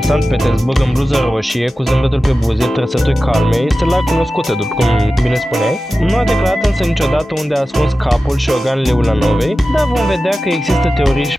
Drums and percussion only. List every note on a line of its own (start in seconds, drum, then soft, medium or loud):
0.03 closed hi-hat medium
0.03 cabasa medium
0.22 closed hi-hat medium
0.40 closed hi-hat medium
0.40 cabasa soft
0.58 closed hi-hat soft
0.58 cabasa medium
0.76 kick loud
0.76 cross-stick loud
0.76 closed hi-hat loud
0.95 closed hi-hat soft
0.95 cabasa soft
1.13 closed hi-hat medium
1.13 cabasa medium
1.50 closed hi-hat medium
1.50 cabasa medium
1.68 closed hi-hat soft
1.87 closed hi-hat medium
1.87 cabasa soft
2.24 kick loud
2.24 cross-stick loud
2.24 closed hi-hat medium
2.42 closed hi-hat soft
2.42 cabasa soft
2.60 closed hi-hat medium
2.60 cabasa medium
2.97 closed hi-hat medium
2.97 cabasa medium
3.16 closed hi-hat soft
3.34 closed hi-hat medium
3.34 cabasa soft
3.53 closed hi-hat soft
3.53 cabasa medium
3.71 kick loud
3.71 cross-stick loud
3.71 closed hi-hat medium
3.90 closed hi-hat soft
3.90 cabasa soft
4.08 closed hi-hat medium
4.08 cabasa medium
4.44 closed hi-hat medium
4.44 cabasa medium
4.62 closed hi-hat soft
4.81 closed hi-hat medium
4.81 cabasa soft
4.99 closed hi-hat soft
5.17 kick loud
5.17 cross-stick loud
5.17 closed hi-hat medium
5.35 closed hi-hat soft
5.35 cabasa medium
5.53 open hi-hat medium
5.53 cabasa medium
5.91 closed hi-hat loud
5.91 cabasa medium
6.09 closed hi-hat soft
6.28 closed hi-hat medium
6.28 cabasa soft
6.46 cabasa medium
6.64 kick loud
6.64 cross-stick loud
6.64 closed hi-hat loud
6.83 closed hi-hat medium
6.83 cabasa soft
7.01 closed hi-hat medium
7.01 cabasa medium
7.20 closed hi-hat soft
7.37 closed hi-hat medium
7.37 cabasa medium
7.56 closed hi-hat soft
7.74 closed hi-hat medium
7.74 cabasa soft
8.11 kick loud
8.11 cross-stick loud
8.11 closed hi-hat medium
8.30 closed hi-hat medium
8.30 cabasa medium
8.48 open hi-hat medium
8.48 cabasa medium
8.67 closed hi-hat soft
8.85 closed hi-hat loud
8.85 cabasa medium
9.04 closed hi-hat soft
9.22 closed hi-hat medium
9.22 cabasa soft
9.41 closed hi-hat soft
9.41 cabasa medium
9.59 kick loud
9.59 cross-stick loud
9.59 closed hi-hat medium
9.78 closed hi-hat medium
9.78 cabasa soft
9.96 open hi-hat soft
9.96 cabasa medium
10.15 closed hi-hat soft
10.32 closed hi-hat medium
10.32 cabasa medium
10.51 cross-stick medium
10.51 closed hi-hat soft
10.69 closed hi-hat medium
10.69 cabasa soft
11.06 kick loud
11.06 cross-stick loud
11.06 closed hi-hat medium
11.25 closed hi-hat medium
11.25 cabasa medium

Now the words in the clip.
Sankt Petersburg în bluză roșie, cu zâmbetul pe buze, trăsături calme, este la cunoscută, după cum bine spuneai. Nu a declarat însă niciodată unde a ascuns capul și organele Ulanovei, dar vom vedea că există teorii și